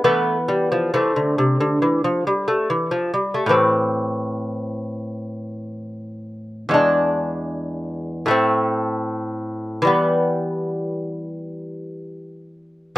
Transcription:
\new Staff \with { instrumentName = "Lute" } { \clef bass \time 4/4 \key a \minor \tempo 4 = 75 << { <e b>4 <a c'>2~ <a c'>8 r8 | <a, e c'>1 | <e, gis d'>2 <a, a c'>2 | <e g b>1 | } \\ { a8 g16 f16 e16 d16 c16 d16 e16 f16 g16 a16 e16 f16 g16 a16 | r1 | r1 | r1 | } >> }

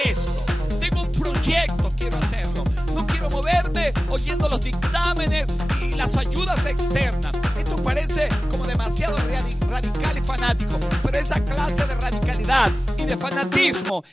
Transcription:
<<
  \new Staff \with { instrumentName = "Synth arpeggio sound" } { \clef bass \time 4/4 \key f \minor \tempo 4 = 138 r16 f16 f16 r16 f'16 ees16 aes16 r16 f16 f16 r16 f'16 ees16 aes16 r16 f16 | f16 r16 f'16 ees16 aes16 r16 f16 f16 r16 f'16 ees16 aes16 r16 f16 f16 r16 | f'16 ees16 aes16 r16 f16 f16 r16 f'16 ees16 aes16 r16 f16 f16 r16 f'16 ees16 | aes16 r16 f16 f16 r16 f'16 ees16 aes16 r16 f16 f16 r16 f16 f'16 f'16 f16 |
f16 f16 r16 f'16 r16 aes16 ees16 f16 f16 r16 f'16 r16 aes16 ees16 f16 f16 | r16 f'16 r16 aes16 ees16 f16 f16 r16 f'16 r16 aes16 ees16 f16 f16 r16 f'16 | r16 aes16 ees16 f16 f16 r16 f'16 r16 aes16 ees16 f16 f16 r16 f'16 r16 aes16 | ees16 f16 f16 r16 f'16 r16 aes16 ees16 f16 f16 f16 ges16 des'16 f16 ges16 ges16 | }
  \new Staff \with { instrumentName = "Sub bass" } { \clef bass \time 4/4 \key f \minor r16 f,,16 f,,16 f,,16 r16 f,,16 f,,16 f,,16 r16 f,,16 f,,16 f,,16 r16 f,,16 f,,16 f,,16 | r16 f,,16 f,,16 f,,16 r16 f,,16 f,,16 f,,16 r16 f,,16 f,,16 f,,16 r16 f,,16 f,,16 f,,16 | r16 f,,16 f,,16 f,,16 r16 f,,16 f,,16 f,,16 r16 f,,16 f,,16 f,,16 r16 f,,16 f,,16 f,,16 | r16 f,,16 f,,16 f,,16 r16 f,,16 f,,16 f,,16 r16 f,,16 f,,16 f,,16 r16 f,,16 f,,16 f,,16 |
r16 f,,16 f,,16 f,,16 r16 f,,16 f,,16 f,,16 r16 f,,16 f,,16 f,,16 r16 f,,16 f,,16 f,,16 | r16 f,,16 f,,16 f,,16 r16 f,,16 f,,16 f,,16 r16 f,,16 f,,16 f,,16 r16 f,,16 f,,16 f,,16 | r16 f,,16 f,,16 f,,16 r16 f,,16 f,,16 f,,16 r16 f,,16 f,,16 f,,16 r16 f,,16 f,,16 f,,16 | r16 f,,16 f,,16 f,,16 r16 f,,16 f,,16 f,,16 r2 | }
  \new DrumStaff \with { instrumentName = "Drums" } \drummode { \time 4/4 <cymc hh bd cymr tamb>16 cymr16 <hho cymr tamb>16 <hh cymr tamb>16 <hc hh bd cymr>16 cymr16 <hho cymr tamb>16 <hh cymr tamb>16 <hh bd cymr tamb>16 cymr16 <hho cymr tamb>16 <hh cymr tamb>16 <hc hh bd cymr tamb>16 cymr16 <hho cymr tamb>16 <hh cymr tamb>16 | <hh bd cymr tamb>16 cymr16 <hho cymr tamb>16 <hc hh cymr tamb>16 <hc hh bd cymr tamb>16 cymr16 <hho cymr tamb>16 <hh cymr tamb>16 <hh bd cymr tamb>16 <hho cymr>16 <hho cymr tamb>16 <hh cymr tamb>16 <hc hh bd cymr tamb>16 cymr16 <hho cymr tamb>16 <hh cymr tamb>16 | <hh bd cymr tamb>16 cymr16 <hho cymr tamb>16 <hh cymr tamb>16 <hc hh bd cymr tamb>16 cymr16 <hho cymr tamb>16 <hh cymr tamb>16 <hh bd cymr tamb>16 cymr16 <hho cymr tamb>16 <hh cymr tamb>16 <hc hh bd cymr tamb>16 cymr16 <hho cymr tamb>16 <hh cymr tamb>16 | <hh bd cymr tamb>16 cymr16 <hho cymr tamb>16 <hc hh cymr tamb>16 <hc hh bd cymr tamb>16 cymr16 <hho cymr tamb>16 <hh cymr tamb>16 <hh bd cymr tamb>16 <hho cymr>16 <hho cymr tamb>16 <hh cymr tamb>16 <hc hh bd cymr tamb>16 cymr16 <hho cymr tamb>16 <hh cymr tamb>16 |
<hh bd cymr tamb>16 cymr16 <hho cymr tamb>16 <hh cymr tamb>16 <hc hh bd cymr tamb>16 cymr16 <hho cymr tamb>16 <hh cymr tamb>16 <hh bd cymr tamb>16 cymr16 <hho cymr tamb>16 <hh cymr tamb>16 <hc hh bd cymr tamb>16 cymr16 <hho cymr tamb>16 <hh cymr tamb>16 | <hh bd cymr tamb>16 cymr16 <hho cymr tamb>16 <hc hh cymr tamb>16 <hc hh bd cymr tamb>16 cymr16 <hho cymr tamb>16 <hh cymr tamb>16 <hh bd cymr tamb>16 <hho cymr>16 <hho cymr tamb>16 <hh cymr tamb>16 <hc hh bd cymr tamb>16 cymr16 <hho cymr tamb>16 <hh cymr tamb>16 | <hh bd cymr tamb>16 cymr16 <hho cymr tamb>16 <hh cymr tamb>16 <hc hh bd cymr tamb>16 cymr16 <hho cymr tamb>16 <hh cymr tamb>16 <hh bd cymr tamb>16 cymr16 <hho cymr tamb>16 <hh cymr tamb>16 <hc hh bd cymr tamb>16 cymr16 <hho cymr tamb>16 <hh cymr tamb>16 | <hh bd cymr tamb>16 cymr16 <hho cymr tamb>16 <hc hh cymr tamb>16 <hc hh bd cymr tamb>16 cymr16 <hho cymr tamb>16 <hh cymr tamb>16 <hh cymr tamb>16 <hho cymr>16 <hho cymr tamb>16 <hh cymr tamb>16 <hc hh cymr tamb>16 cymr16 <hc hho cymr tamb>16 <hc hh cymr tamb>16 | }
>>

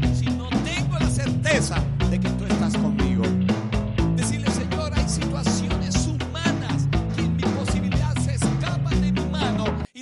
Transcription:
<<
  \new Staff \with { instrumentName = "Overdriven electric guitar" } { \clef bass \time 4/4 \key e \major \tempo 4 = 122 <e, b,>8 <e, b,>8 <e, cis>8 <e, cis>8 <e, b,>8 <e, b,>8 <e, cis>8 <e, cis>8 | <b, fis>8 <b, fis>8 <b, gis>8 <b, gis>8 <b, fis>8 <b, fis>8 <b, gis>8 <b, gis>8 | <a, e>8 <a, e>8 <a, fis>8 <a, fis>8 <a, e>8 <a, e>8 <a, fis>8 <a, fis>8 | <e, b,>8 <e, b,>8 <e, cis>8 <e, cis>8 <a, e>8 <a, e>8 <a, fis>8 <a, fis>8 |
<e, b,>8 <e, b,>8 <e, cis>8 <e, cis>8 <b, fis>8 <b, fis>8 <b, gis>8 <b, gis>8 | }
  \new Staff \with { instrumentName = "Picked electric bass" } { \clef bass \time 4/4 \key e \major e,,8 e,,8 b,,8 b,,8 gis,,8 gis,,8 d,8 a,,8 | b,,8 b,,8 dis,8 dis,8 fis,8 fis,8 a,8 gis,,8 | a,,8 a,,8 e,8 e,8 cis,8 cis,8 g,,8 g,,8 | e,,8 e,,8 gis,,8 gis,,8 a,,8 e,8 g,8 g,8 |
e,,8 e,,8 b,,8 ais,,8 b,,8 dis,8 a,,8 dis,8 | }
  \new DrumStaff \with { instrumentName = "Drums" } \drummode { \time 4/4 <hh bd>8 hh8 <hh sn>16 sn16 hh8 <hh bd>8 hh8 <hh sn>8 <hh bd>8 | <hh bd>8 hh8 <hh sn>8 hh8 <hh bd>8 hh8 <hh sn>8 <hh bd>8 | <hh bd>8 hh8 <hh sn>8 hh8 <hh bd>16 sn16 hh8 <hh sn>8 <hh bd>8 | <hh bd>8 hh8 <hh sn>8 hh8 <hh bd>16 sn16 hh8 <hh sn>8 <hh bd>8 |
<hh bd>8 hh8 <hh sn>8 hh8 <hh bd>8 hh8 sn16 tommh16 toml16 tomfh16 | }
>>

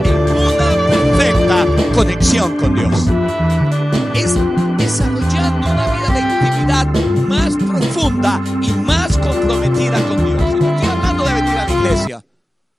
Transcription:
<<
  \new Staff \with { instrumentName = "Violin" } { \time 7/4 \key d \dorian \tempo 4 = 139 d''1. r4 | e'4. d'4. c'4 b8 b8 c'4 f'4 | g'4. r1 r4. | d'4. d'4. e'8 e'8 f'4 g'4 f'8 e'8 | }
  \new Staff \with { instrumentName = "Tonewheel organ" } { \time 7/4 \key d \dorian <a d' g' c''>1.~ <a d' g' c''>4 | <a d' g' b'>1.~ <a d' g' b'>4 | <g c' f' a'>1.~ <g c' f' a'>4 | <g c' f' a'>1.~ <g c' f' a'>4 | }
  \new Staff \with { instrumentName = "Vibraphone" } { \time 7/4 \key d \dorian f'8 d'8 r4 d'4 f'8 f'8 d'4 c'8 d'8 c'8 b8 | f'8 r8 e'4 c'8 f'8 f'4 e'8 c'8 c'4 e''4 | c'8 f'8 d'8 e'8 f'8 f'8 d'8 c'4 b8 c'8 c'8 d'8 e'8 | g'8 f'8 f'4 d'8 f'8 f'4 e'8 d'8 d'4 f'4 | }
  \new Staff \with { instrumentName = "Trombone" } { \clef bass \time 7/4 \key d \dorian a,1. r4 | r1. r4 | r1. r4 | r1. r4 | }
  \new Staff \with { instrumentName = "Fretless electric bass" } { \clef bass \time 7/4 \key d \dorian d,8. d,16 r16 d,16 f,8. c,16 f,4~ f,16 d,16 r16 a,,8. f,8 r8 g,8 f,8 | f,8 r16 e,8 d4 a,16 a,16 f,8 r16 f8 a,4 e,4 e,16 a,8. | g,8 r16 c8 d,4 g,16 c16 g8 r16 g8 c16 r16 g,4. g,16 r16 e,16 r16 | d,8 r16 c,8 c4 g,16 f,16 d,8 r16 d8 f,4 c,4 c,16 g,8. | }
  \new DrumStaff \with { instrumentName = "Drums" } \drummode { \time 7/4 <hh bd>8 hh8 hh8 hh8 <hh sn>8 <hh bd>8 <hh bd>8 <hh sn>8 <hh sn>8 <hh bd>8 <hh bd>8 hh8 \tuplet 3/2 { bd8 toml8 tomfh8 } | <hh bd>8 hh8 hh8 hh8 <hh sn>8 hh8 <hh bd>8 hh8 <hh sn>8 <hh bd>8 hh8 hh8 hh8 <hh bd>8 | <hh bd>8 hh8 hh8 hh8 <hh sn>8 hh8 <hh bd>8 hh8 <hh sn>8 <hh bd>8 hh8 hh8 hh8 <hh bd sn>8 | <hh bd>8 hh8 hh8 hh8 <hh sn>8 hh8 <hh bd>8 hh8 <hh sn>8 <hh bd>8 hh8 hh8 hh8 <hh bd>8 | }
>>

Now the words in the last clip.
en una perfecta conexión con Dios. Es desarrollando una vida de intimidad más profunda y más comprometida con Dios. Y no estoy hablando de venir a la iglesia.